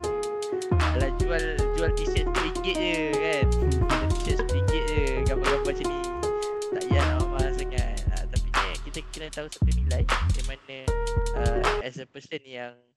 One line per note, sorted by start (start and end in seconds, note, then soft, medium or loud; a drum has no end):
0.00 0.10 D#2 loud
0.00 0.49 G#4 medium
0.00 closed hi-hat medium
0.09 0.22 D1 loud
0.23 closed hi-hat medium
0.42 closed hi-hat medium
0.52 0.67 F#4 medium
0.62 closed hi-hat medium
0.71 0.99 D#2 loud
0.71 0.79 F4 medium
0.81 0.96 D#4 medium
0.81 clap loud
0.81 closed hi-hat medium
1.00 1.19 D#1 loud
1.00 1.15 F4 medium
1.00 closed hi-hat medium
1.20 1.57 D#1 loud
1.20 1.57 F#4 medium
1.20 closed hi-hat medium
1.39 closed hi-hat medium
1.59 1.86 D#1 loud
1.59 2.04 G#4 loud
1.59 closed hi-hat medium
1.78 closed hi-hat medium
1.88 2.08 D#1 loud
1.97 closed hi-hat medium
2.07 2.16 D1 loud
2.07 2.22 F#4 medium
2.17 3.29 D#1 loud
2.17 closed hi-hat medium
2.26 2.34 F4 medium
2.36 2.51 F#4 medium
2.36 clap loud
2.36 closed hi-hat medium
2.55 2.70 F4 medium
2.55 closed hi-hat medium
2.75 3.11 D#4 medium
2.75 closed hi-hat medium
2.94 closed hi-hat medium
3.13 3.59 G#4 loud
3.13 closed hi-hat medium
3.33 closed hi-hat medium
3.42 3.63 A#1 loud
3.52 closed hi-hat medium
3.62 3.80 D#2 loud
3.62 3.77 F#4 medium
3.72 closed hi-hat medium
3.81 4.02 D#1 loud
3.81 3.89 F4 medium
3.91 4.05 D#4 medium
3.91 clap loud
3.91 closed hi-hat medium
4.00 4.10 F#2 loud
4.10 4.29 D#1 loud
4.10 4.25 F4 medium
4.10 closed hi-hat medium
4.15 closed hi-hat medium
4.20 closed hi-hat medium
4.25 closed hi-hat medium
4.29 4.50 D#1 loud
4.29 4.44 F#4 medium
4.29 closed hi-hat medium
4.39 cross-stick medium
4.49 4.67 F#2 loud
4.49 4.64 B4 medium
4.49 closed hi-hat medium
4.68 4.96 D#1 loud
4.68 5.14 A#4 medium
4.68 closed hi-hat medium
4.88 closed hi-hat medium
4.97 5.18 D#1 loud
5.07 closed hi-hat medium
5.17 5.26 A#1 loud
5.17 5.31 G#4 medium
5.26 6.15 D1 loud
5.26 closed hi-hat medium
5.36 5.43 F#4 medium
5.46 5.60 G#4 medium
5.46 clap loud
5.46 closed hi-hat medium
5.65 5.80 F#4 medium
5.65 closed hi-hat medium
5.84 6.21 F4 medium
5.84 closed hi-hat medium
6.04 closed hi-hat medium
6.13 6.29 D#2 medium
6.23 6.68 G#4 loud
6.23 closed hi-hat medium
6.28 6.42 D1 loud
6.43 closed hi-hat medium
6.62 closed hi-hat medium
6.72 6.87 F#4 medium
6.81 closed hi-hat medium
6.91 7.19 D#2 loud
6.91 6.98 F4 medium
7.01 7.16 D#4 medium
7.01 clap loud
7.01 closed hi-hat medium
7.20 7.38 D#1 loud
7.20 7.35 F4 medium
7.20 closed hi-hat medium
7.39 7.76 D#1 loud
7.39 7.76 F#4 medium
7.39 closed hi-hat medium
7.59 closed hi-hat medium
7.78 8.06 D#1 loud
7.78 closed hi-hat medium
7.97 closed hi-hat medium
8.07 8.28 D#1 loud
8.17 closed hi-hat medium
8.26 8.35 D1 loud
8.36 9.48 D#1 loud
8.36 closed hi-hat medium
8.55 clap loud
8.55 closed hi-hat medium
8.75 closed hi-hat medium
8.94 closed hi-hat medium
9.14 closed hi-hat medium
9.33 closed hi-hat medium
9.52 closed hi-hat medium
9.62 9.83 A#1 loud
9.72 closed hi-hat medium
9.81 10.00 D#2 loud
9.91 closed hi-hat medium
10.00 10.21 D#1 loud
10.10 clap loud
10.10 closed hi-hat medium
10.20 10.29 F#2 medium
10.30 10.49 D#1 loud
10.30 closed hi-hat medium
10.34 closed hi-hat medium
10.39 closed hi-hat medium
10.44 closed hi-hat medium
10.88 11.16 D#1 loud
10.88 11.33 A#4 medium
10.88 closed hi-hat medium
11.07 closed hi-hat medium
11.17 11.37 D#1 loud
11.26 closed hi-hat medium
11.36 11.45 A#1 loud
11.36 11.51 G#4 medium
11.46 11.81 D1 loud
11.46 closed hi-hat medium
11.56 11.63 F#4 medium
11.65 11.80 G#4 medium
11.65 clap loud
11.65 closed hi-hat medium